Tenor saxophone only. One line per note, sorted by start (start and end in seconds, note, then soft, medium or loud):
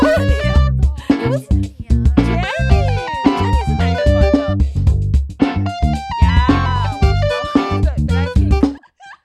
2.70 2.80 G4 loud
2.96 3.06 B4 medium
3.24 3.46 G4 loud
3.79 3.91 A#4 medium
3.95 4.02 B4 medium
4.22 4.29 G4 loud
7.02 7.11 G4 loud
7.30 7.39 B4 loud
7.58 7.78 G4 loud
8.11 8.22 A#4 loud
8.26 8.32 B4 medium
8.52 8.59 G4 loud